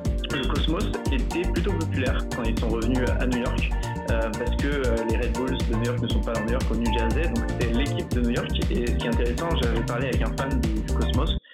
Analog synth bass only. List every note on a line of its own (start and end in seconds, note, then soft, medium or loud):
0.05 0.16 G1 loud
0.43 0.53 G1 medium
0.80 0.91 G1 loud
1.06 1.16 G1 soft
1.19 1.29 G1 medium
1.44 1.54 G1 loud
1.69 2.03 G2 medium
2.07 2.17 G1 loud
2.44 2.54 G1 medium
2.82 3.09 G1 loud
3.08 3.18 G2 loud
3.20 3.30 G1 loud
3.46 3.66 G1 medium
3.71 3.81 G1 medium
3.83 3.93 A#2 medium
4.09 4.19 A#1 loud
4.47 4.56 A#1 medium
4.84 4.94 A#1 loud
5.09 5.20 A#1 soft
5.23 5.32 A#1 medium
5.47 5.57 A#1 medium
5.73 6.06 A#2 medium
6.10 6.21 A#1 loud
6.48 6.58 A#1 medium
6.86 7.13 A#1 loud
7.11 7.21 A#2 loud
7.24 7.34 A#1 loud
7.49 7.69 A#1 medium
7.74 7.84 A#1 medium
7.86 7.97 A#2 medium
8.12 8.22 C2 loud
8.50 8.60 C2 medium
8.87 8.98 C2 loud
9.13 9.23 C2 soft
9.25 9.35 C2 medium
9.51 9.60 C2 medium
9.75 10.09 C3 medium
10.14 10.24 C2 loud
10.52 10.61 C2 medium
10.89 11.16 C2 loud
11.14 11.25 C3 loud
11.27 11.37 C2 loud